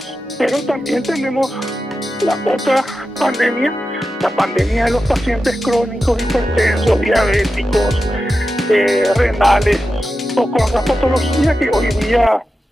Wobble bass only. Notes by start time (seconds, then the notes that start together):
4.59 G#1
6.01 F#1
6.48 D#2
7.16 G#1
7.44 G#1
7.91 G#1
9.16 G#1
10.58 F#1
11.05 D#2
11.73 G#1
12.02 G#1